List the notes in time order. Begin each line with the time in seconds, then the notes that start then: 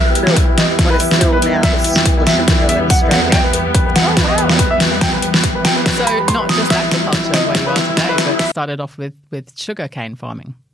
Already playing: E2 E3 G3 B3 G4 B4 E5 G5
0.06 E4
0.15 E4, closed hi-hat
0.27 snare
0.36 E4, kick, closed hi-hat
0.48 E4
0.57 D#5, snare, closed hi-hat
0.69 E4
0.79 E4, kick, snare, closed hi-hat
0.90 B4
1.00 E4, closed hi-hat
1.11 E4, snare
1.21 E4, kick, closed hi-hat
1.32 B4
1.42 E4, closed hi-hat
1.54 E4
1.63 E5, kick, snare, closed hi-hat
1.75 E4
1.84 E4, closed hi-hat
1.96 E4, snare
2.06 kick, closed hi-hat
2.17 E4
2.27 E5, snare, closed hi-hat
2.38 E4
2.48 E4, kick, snare, closed hi-hat
2.59 E4
2.69 E5, closed hi-hat
2.80 E4
2.90 F#5, kick, closed hi-hat
3.02 E4
3.11 F#5, snare, closed hi-hat
3.23 E4
3.32 G5, kick, snare, closed hi-hat
3.44 B4
3.53 B4, closed hi-hat
3.75 B4, kick, closed hi-hat
3.86 B4
3.96 F#5, snare, closed hi-hat
4.07 B4
4.17 B4, kick, snare, closed hi-hat
4.28 D#5
4.38 B4, closed hi-hat
4.49 B4, snare
4.59 B4, kick, closed hi-hat
4.71 E5
4.80 B4, snare, closed hi-hat
4.92 B4
5.01 G5, kick, snare, closed hi-hat
5.13 B4
5.22 B4, closed hi-hat
5.34 B4, snare
5.44 kick, closed hi-hat
5.55 B4
5.65 G5, snare, closed hi-hat
5.76 B4
5.86 B4, kick, snare, closed hi-hat
5.97 B4
6.07 B5, closed hi-hat
6.18 B4
6.28 C6, kick, closed hi-hat
6.39 B4
6.49 D#6, snare, closed hi-hat
6.61 B4
6.70 E4 E5, kick, snare, closed hi-hat, riser
6.82 E4
6.91 snare, closed hi-hat
7.13 E4, kick, snare, closed hi-hat
7.24 E4
7.34 D#5, snare, closed hi-hat
7.45 E4
7.55 E4, kick, snare, closed hi-hat
7.66 B4
7.76 E4, snare, closed hi-hat
7.88 E4
7.97 E4, kick, snare, closed hi-hat
8.09 B4
8.18 E4, snare, closed hi-hat
8.30 E4
8.39 E5, kick, snare, closed hi-hat